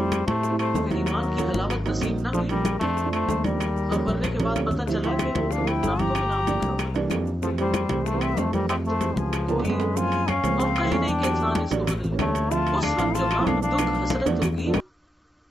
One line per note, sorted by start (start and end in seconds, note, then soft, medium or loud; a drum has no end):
0.00 0.22 F2 medium
0.00 0.18 G3 medium
0.00 0.25 G3 medium
0.00 0.18 A3 medium
0.00 0.18 C4 medium
0.00 0.18 E4 medium
0.00 0.26 C5 medium
0.12 high bongo medium
0.12 high conga medium
0.12 high timbale medium
0.12 low timbale medium
0.12 claves medium
0.12 maracas medium
0.26 0.72 A2 medium
0.26 0.43 G3 medium
0.26 0.44 A3 medium
0.26 0.57 A3 medium
0.26 0.44 C4 medium
0.26 0.44 E4 medium
0.26 0.58 C5 medium
0.26 high bongo soft
0.26 high conga medium
0.26 high timbale medium
0.26 maracas soft
0.43 high bongo medium
0.43 high conga soft
0.43 maracas medium
0.50 0.79 G3 medium
0.50 0.79 A3 medium
0.50 0.79 C4 medium
0.50 0.79 E4 medium
0.59 0.92 A3 medium
0.59 0.94 C5 medium
0.59 high bongo soft
0.59 high conga soft
0.59 high timbale medium
0.59 claves medium
0.59 maracas soft
0.74 1.48 D#2 medium
0.74 high bongo soft
0.74 low bongo medium
0.74 high conga medium
0.74 low timbale medium
0.74 maracas medium
0.90 1.86 F#3 medium
0.90 1.06 G3 medium
0.90 1.06 A3 medium
0.90 1.07 C4 medium
0.90 1.07 E4 medium
0.90 1.87 A#4 medium
0.90 high conga medium
0.90 high timbale medium
0.90 maracas soft
1.06 high bongo medium
1.06 high conga soft
1.06 high timbale medium
1.06 claves medium
1.06 maracas medium
1.22 high bongo soft
1.22 high conga soft
1.22 maracas soft
1.38 1.70 F#3 medium
1.38 1.70 A#3 medium
1.38 1.71 C#4 medium
1.38 1.71 F4 medium
1.38 high bongo medium
1.38 high conga soft
1.38 high timbale medium
1.38 low timbale soft
1.38 maracas medium
1.54 1.98 G#1 medium
1.54 high bongo soft
1.54 high conga medium
1.54 maracas soft
1.70 high bongo medium
1.70 high conga soft
1.70 high timbale medium
1.70 claves medium
1.70 maracas medium
1.86 2.19 F#3 medium
1.86 2.20 A#3 medium
1.86 2.20 C4 medium
1.86 2.20 D#4 medium
1.86 high bongo soft
1.86 high conga soft
1.86 high timbale medium
1.86 maracas soft
2.01 2.75 A#1 medium
2.01 high bongo soft
2.01 low bongo medium
2.01 high conga medium
2.01 high timbale medium
2.01 low timbale medium
2.01 claves medium
2.01 maracas medium
2.18 high conga soft
2.18 maracas soft
2.33 2.45 F3 medium
2.33 2.41 F3 medium
2.33 2.45 A3 medium
2.33 2.45 C4 medium
2.33 2.45 D4 medium
2.33 2.40 A4 medium
2.33 high bongo medium
2.33 high conga soft
2.33 maracas medium
2.49 2.72 F3 medium
2.49 2.79 G3 medium
2.49 2.72 A3 medium
2.49 2.73 C4 medium
2.49 2.73 D4 medium
2.49 2.79 A#4 medium
2.49 high bongo soft
2.49 high conga soft
2.49 high timbale medium
2.49 maracas soft
2.65 high bongo medium
2.65 high conga medium
2.65 high timbale medium
2.65 low timbale soft
2.65 claves medium
2.65 maracas medium
2.79 3.26 F2 medium
2.79 2.98 F3 medium
2.79 3.10 A3 medium
2.79 2.99 A3 medium
2.79 2.99 C4 medium
2.79 2.99 D4 medium
2.79 3.11 C5 medium
2.79 high bongo soft
2.79 high conga medium
2.79 high timbale medium
2.79 maracas soft
2.97 high bongo medium
2.97 high conga soft
2.97 maracas medium
3.04 3.33 F3 medium
3.04 3.33 A3 medium
3.04 3.33 C4 medium
3.04 3.33 D4 medium
3.12 3.46 A3 medium
3.12 3.46 C5 medium
3.12 high bongo soft
3.12 high conga soft
3.12 high timbale medium
3.12 claves medium
3.12 maracas soft
3.28 4.03 D#2 medium
3.28 high bongo soft
3.28 low bongo medium
3.28 high conga medium
3.28 low timbale medium
3.28 maracas medium
3.44 3.60 F3 medium
3.44 4.40 G3 medium
3.44 3.61 A3 medium
3.44 3.61 C4 medium
3.44 3.61 D4 medium
3.44 4.40 A#4 medium
3.44 high conga medium
3.44 high timbale medium
3.44 maracas soft
3.60 high bongo medium
3.60 high conga soft
3.60 high timbale medium
3.60 claves medium
3.60 maracas medium
3.76 high bongo soft
3.76 high conga soft
3.76 maracas soft
3.91 4.25 F3 medium
3.91 4.25 G3 medium
3.91 4.26 A#3 medium
3.91 4.26 C#4 medium
3.91 high bongo medium
3.91 high conga medium
3.91 high timbale medium
3.91 low timbale soft
3.91 maracas medium
4.07 4.52 A#1 medium
4.07 high bongo soft
4.07 high conga medium
4.07 maracas soft
4.24 high bongo medium
4.24 high conga medium
4.24 high timbale medium
4.24 claves medium
4.24 maracas medium
4.39 4.73 F3 medium
4.39 4.73 G3 medium
4.39 4.74 A#3 medium
4.39 4.74 C#4 loud
4.39 high bongo soft
4.39 low conga medium
4.39 high timbale medium
4.39 maracas soft
4.55 5.30 D2 medium
4.55 high bongo soft
4.55 low bongo medium
4.55 high timbale medium
4.55 low timbale medium
4.55 claves medium
4.55 maracas medium
4.71 low conga medium
4.71 maracas soft
4.87 4.99 F3 medium
4.87 4.99 G3 medium
4.87 4.99 C4 medium
4.87 5.00 E4 medium
4.87 high bongo medium
4.87 high conga soft
4.87 maracas medium
5.03 5.26 F3 medium
5.03 5.26 G3 medium
5.03 5.26 C4 medium
5.03 5.54 C4 medium
5.03 5.26 E4 medium
5.03 5.53 E5 medium
5.03 high bongo soft
5.03 high conga soft
5.03 high timbale medium
5.03 maracas soft
5.19 high bongo medium
5.19 high conga medium
5.19 high timbale medium
5.19 low timbale medium
5.19 claves medium
5.19 maracas medium
5.35 5.80 D2 medium
5.35 5.52 F3 medium
5.35 5.52 G3 medium
5.35 5.52 C4 medium
5.35 5.53 E4 medium
5.35 high bongo soft
5.35 high conga medium
5.35 high timbale medium
5.35 maracas soft
5.51 5.69 D4 medium
5.51 5.69 F5 medium
5.51 high bongo medium
5.51 high conga soft
5.51 maracas medium
5.59 5.87 F3 medium
5.59 5.87 G3 medium
5.59 5.88 C4 medium
5.59 5.88 E4 medium
5.67 6.01 E4 medium
5.67 6.02 G5 medium
5.67 high bongo soft
5.67 high conga soft
5.67 high timbale medium
5.67 claves medium
5.67 maracas soft
5.82 6.57 G1 medium
5.82 high bongo soft
5.82 low bongo medium
5.82 high conga medium
5.82 low timbale medium
5.82 maracas medium
5.99 6.15 F3 medium
5.99 6.15 G3 medium
5.99 6.15 C4 medium
5.99 6.16 E4 medium
5.99 6.95 G4 medium
5.99 6.95 A#5 medium
5.99 high conga medium
5.99 high timbale medium
5.99 maracas soft
6.15 high bongo medium
6.15 high conga soft
6.15 high timbale medium
6.15 claves medium
6.15 maracas medium
6.31 high bongo soft
6.31 high conga soft
6.31 maracas soft
6.47 6.79 F3 medium
6.47 6.79 A3 medium
6.47 6.79 A#3 medium
6.47 6.79 D4 medium
6.47 high bongo medium
6.47 high conga soft
6.47 high timbale medium
6.47 low timbale soft
6.47 maracas medium
6.62 7.07 C2 medium
6.62 high bongo soft
6.62 high conga medium
6.62 maracas soft
6.78 high bongo medium
6.78 high conga soft
6.78 high timbale medium
6.78 claves medium
6.78 maracas medium
6.94 7.28 E3 loud
6.94 7.28 G3 medium
6.94 7.29 A#3 medium
6.94 7.29 D4 loud
6.94 high bongo soft
6.94 high conga soft
6.94 high timbale medium
6.94 maracas soft
7.10 7.84 F2 medium
7.10 high bongo soft
7.10 low bongo medium
7.10 high conga medium
7.10 high timbale medium
7.10 low timbale medium
7.10 claves medium
7.10 maracas medium
7.26 high conga soft
7.26 maracas soft
7.42 7.53 E3 medium
7.42 7.50 F3 medium
7.42 7.54 G3 medium
7.42 7.54 A3 medium
7.42 7.54 C4 medium
7.42 7.50 A4 medium
7.42 high bongo medium
7.42 high conga soft
7.42 maracas medium
7.58 7.80 E3 medium
7.58 7.81 G3 medium
7.58 8.07 G3 medium
7.58 7.81 A3 medium
7.58 7.81 C4 medium
7.58 8.07 C5 medium
7.58 high bongo soft
7.58 high conga soft
7.58 high timbale medium
7.58 maracas soft
7.74 high bongo medium
7.74 high conga medium
7.74 high timbale medium
7.74 low timbale medium
7.74 claves medium
7.74 maracas medium
7.89 8.34 C2 medium
7.89 8.07 E3 medium
7.89 8.07 G3 medium
7.89 8.07 A3 medium
7.89 8.07 C4 medium
7.89 high bongo soft
7.89 high conga medium
7.89 high timbale medium
7.89 maracas soft
8.05 8.23 A3 medium
8.05 8.24 C5 medium
8.05 high bongo medium
8.05 high conga soft
8.05 maracas medium
8.13 8.41 E3 medium
8.13 8.41 G3 medium
8.13 8.42 A3 medium
8.13 8.42 C4 medium
8.21 8.40 C4 medium
8.21 8.40 E5 medium
8.21 high bongo soft
8.21 high conga soft
8.21 high timbale medium
8.21 claves medium
8.21 maracas soft
8.37 9.11 F2 medium
8.37 8.53 A3 medium
8.37 8.54 C5 medium
8.37 high bongo soft
8.37 low bongo medium
8.37 high conga medium
8.37 low timbale medium
8.37 maracas medium
8.52 8.86 E3 medium
8.52 8.86 G3 medium
8.52 8.68 G3 medium
8.52 8.86 A3 medium
8.52 8.87 C4 medium
8.52 8.69 A#4 medium
8.52 high conga medium
8.52 high timbale medium
8.52 maracas soft
8.69 8.76 C4 medium
8.69 8.76 E5 medium
8.69 high bongo medium
8.69 high timbale medium
8.69 claves medium
8.69 maracas medium
8.85 9.18 A3 medium
8.85 9.20 C5 medium
8.85 high bongo soft
8.85 high conga soft
8.85 maracas soft
9.01 9.33 E3 medium
9.01 9.33 G3 medium
9.01 9.33 A3 medium
9.01 9.33 C4 medium
9.01 high bongo medium
9.01 high conga medium
9.01 high timbale medium
9.01 low timbale medium
9.01 maracas medium
9.16 9.61 C#2 medium
9.16 9.64 F3 medium
9.16 9.66 G#4 medium
9.16 high bongo soft
9.16 high conga medium
9.16 maracas soft
9.33 high bongo medium
9.33 high conga soft
9.33 high timbale medium
9.33 claves medium
9.33 maracas medium
9.48 9.82 D3 medium
9.48 9.82 F3 medium
9.48 9.83 G#3 medium
9.48 9.83 B3 medium
9.48 high bongo soft
9.48 high conga soft
9.48 high timbale medium
9.48 maracas soft
9.60 low timbale medium
9.64 10.38 F#2 medium
9.64 9.98 G#3 medium
9.64 9.99 B4 medium
9.64 high bongo soft
9.64 low bongo medium
9.64 high conga medium
9.64 claves medium
9.64 maracas medium
9.70 low timbale medium
9.80 high conga soft
9.80 low timbale medium
9.80 maracas soft
9.96 10.30 F3 medium
9.96 10.30 G#3 medium
9.96 10.30 A#3 medium
9.96 10.30 C4 medium
9.96 10.30 F4 loud
9.96 10.30 G#5 medium
9.96 high bongo medium
9.96 high conga soft
9.96 maracas medium
10.12 high bongo soft
10.12 high conga soft
10.12 high timbale medium
10.12 maracas soft
10.28 10.62 C#4 loud
10.28 10.60 F5 medium
10.28 high bongo medium
10.28 high conga medium
10.28 high timbale medium
10.28 low timbale medium
10.28 claves medium
10.28 maracas soft
10.43 10.88 C#2 medium
10.43 10.72 F3 medium
10.43 10.72 G#3 medium
10.43 10.72 A#3 medium
10.43 10.72 C4 medium
10.43 high bongo soft
10.43 high conga soft
10.43 high timbale medium
10.43 maracas medium
10.60 10.93 C4 medium
10.60 10.93 F5 medium
10.60 high bongo medium
10.60 high conga soft
10.60 maracas medium
10.76 high conga soft
10.76 high timbale medium
10.76 claves medium
10.76 maracas soft
10.83 11.11 F3 medium
10.83 11.12 G#3 medium
10.83 11.12 A#3 medium
10.83 11.12 C4 medium
10.91 11.65 E2 medium
10.91 11.10 C#4 medium
10.91 11.10 F5 medium
10.91 high bongo soft
10.91 low bongo medium
10.91 high conga medium
10.91 high timbale medium
10.91 low timbale medium
10.91 maracas soft
11.08 11.72 D4 medium
11.08 11.72 G5 medium
11.08 high bongo soft
11.08 high conga medium
11.08 maracas medium
11.23 11.57 F#3 medium
11.23 11.57 G3 medium
11.23 11.57 A#3 medium
11.23 11.57 D4 medium
11.23 high bongo medium
11.23 high conga soft
11.23 high timbale medium
11.23 claves medium
11.23 maracas medium
11.40 high bongo soft
11.40 high conga soft
11.40 maracas soft
11.55 high bongo medium
11.55 high conga medium
11.55 high timbale medium
11.55 low timbale medium
11.55 maracas soft
11.71 12.16 A1 medium
11.71 11.87 F#3 loud
11.71 11.87 G3 medium
11.71 11.88 A#3 medium
11.71 11.88 D4 loud
11.71 high bongo soft
11.71 high timbale medium
11.71 maracas medium
11.87 high bongo medium
11.87 high conga soft
11.87 low conga medium
11.87 high timbale medium
11.87 claves medium
11.87 maracas medium
12.04 high conga soft
12.04 low conga medium
12.04 maracas soft
12.11 12.39 E3 medium
12.11 12.39 G3 medium
12.11 12.39 A#3 medium
12.11 12.40 C#4 medium
12.19 12.93 D2 medium
12.19 12.53 A3 medium
12.19 12.53 C#5 medium
12.19 high bongo soft
12.19 low bongo medium
12.19 high conga medium
12.19 high timbale medium
12.19 low timbale medium
12.19 claves medium
12.19 maracas soft
12.35 high bongo soft
12.35 high conga soft
12.35 high timbale medium
12.35 maracas medium
12.51 12.84 F3 medium
12.51 12.85 A3 medium
12.51 12.85 C4 medium
12.51 12.84 F4 loud
12.51 12.85 E5 medium
12.51 12.84 A5 medium
12.51 high bongo medium
12.51 high conga soft
12.51 maracas medium
12.67 high bongo soft
12.67 high conga soft
12.67 high timbale medium
12.67 maracas soft
12.83 13.16 D4 loud
12.83 13.16 F5 medium
12.83 high bongo medium
12.83 high conga medium
12.83 high timbale medium
12.83 low timbale medium
12.83 claves medium
12.83 maracas soft
12.98 13.43 A1 medium
12.98 13.27 F3 medium
12.98 13.27 A3 medium
12.98 13.27 C4 medium
12.98 13.27 E4 loud
12.98 high bongo soft
12.98 high conga soft
12.98 high timbale medium
12.98 maracas medium
13.14 13.47 F4 loud
13.14 13.48 A5 medium
13.14 high bongo medium
13.14 high conga soft
13.14 maracas medium
13.31 high conga soft
13.31 high timbale medium
13.31 claves medium
13.31 maracas soft
13.38 13.66 F3 medium
13.38 13.67 A3 medium
13.38 13.67 C4 medium
13.38 13.67 E4 medium
13.45 14.21 B1 medium
13.45 13.61 D4 loud
13.45 13.62 F5 medium
13.45 high bongo soft
13.45 low bongo medium
13.45 high conga medium
13.45 high timbale medium
13.45 low timbale medium
13.45 maracas soft
13.62 14.22 D4 loud
13.62 14.22 F5 medium
13.62 high bongo soft
13.62 maracas medium
13.78 14.12 F3 medium
13.78 14.12 A3 medium
13.78 14.12 B3 medium
13.78 14.12 D4 medium
13.78 high bongo medium
13.78 high conga soft
13.78 high timbale loud
13.78 claves medium
13.78 maracas medium
13.94 high bongo soft
13.94 high conga soft
13.94 maracas soft
14.10 high bongo medium
14.10 high conga medium
14.10 high timbale medium
14.10 low timbale medium
14.10 maracas soft
14.25 14.71 E2 medium
14.25 14.42 F3 loud
14.25 14.42 A3 medium
14.25 14.42 B3 medium
14.25 14.42 D4 loud
14.25 high bongo medium
14.25 high timbale medium
14.25 maracas medium
14.42 high bongo medium
14.42 high conga soft
14.42 low conga medium
14.42 high timbale medium
14.42 claves medium
14.42 maracas medium
14.58 high bongo medium
14.58 high conga soft
14.58 maracas soft
14.66 14.80 F3 medium
14.66 14.76 F3 medium
14.66 14.80 G#3 medium
14.66 14.80 B3 medium
14.66 14.80 D4 medium
14.66 14.77 A4 medium
14.73 14.80 A1 medium
14.73 14.80 G#3 medium
14.73 14.80 B4 medium
14.73 low bongo loud
14.73 high conga medium
14.73 high timbale loud
14.73 low timbale medium
14.73 claves medium
14.73 maracas soft